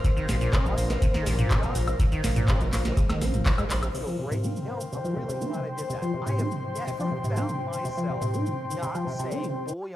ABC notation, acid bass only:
X:1
M:4/4
L:1/16
Q:1/4=123
K:Cm
V:1 name="Acid bass" clef=bass
B,, E, B,, B,, _D B,,2 _D, B,, E, B,, B,, D B,,2 D, | B,, E, B,, B,, _D B,,2 _D, B,, E, D F, F, A, z2 | C, F, C, C, E C,2 E, C, F, C, C, E C,2 E, | C, F, C, C, E C,2 E, C, F, C, C, E C,2 E, |
C, F, C, C, E C,2 E, C, F, C, C, E C,2 E, |]